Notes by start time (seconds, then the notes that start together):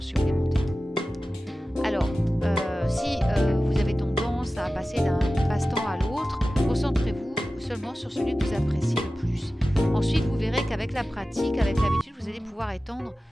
0.15 F1 C4 D4 E4 G4 A4, kick, closed hi-hat
0.54 kick, closed hi-hat
0.96 cross-stick, closed hi-hat
1.22 cross-stick
1.34 closed hi-hat
1.75 C4 D4 E4 G4 C5, closed hi-hat
2.01 kick
2.14 A1, closed hi-hat
2.41 F2 A4 C5, cross-stick, closed hi-hat
2.56 D5, muted fingered electric bass stroke, cross-stick, closed hi-hat
2.81 A#1 C5 E5
2.97 D5 F5, closed hi-hat
3.21 A#1 E5 G5, kick
3.36 C2 A#3 D4 D#4 F4 A4, kick, closed hi-hat
3.75 kick, closed hi-hat
4.17 cross-stick, closed hi-hat
4.42 cross-stick
4.55 D#5, closed hi-hat
4.96 F1 C4 D4 D#4 G4 A4 F5, closed hi-hat
5.21 muted fingered electric bass stroke, kick
5.35 F1 G5, kick, closed hi-hat
5.62 G5, cross-stick
5.75 A5, cross-stick, closed hi-hat
6.01 kick
6.16 C6, closed hi-hat
6.41 kick
6.56 A#1 C4 C#4 E4 F4 G4, kick, closed hi-hat
6.63 D4
6.95 kick, closed hi-hat
7.36 cross-stick, closed hi-hat
7.75 closed hi-hat
8.16 C4 D4 E4 F4 G4, closed hi-hat
8.39 kick, closed hi-hat
8.54 D2, closed hi-hat
8.82 A#2, cross-stick
8.96 muted fingered electric bass stroke, cross-stick, closed hi-hat
9.23 A#1
9.37 closed hi-hat
9.61 G1, kick
9.76 A1 A#3 C#4 E4 G4 A#4, kick, closed hi-hat
10.15 kick, closed hi-hat
10.57 cross-stick, closed hi-hat
10.95 closed hi-hat
11.36 A#3 C#4 E4 G4 A#4, closed hi-hat
11.61 muted fingered electric bass stroke, kick
11.75 E1 C#6, kick, closed hi-hat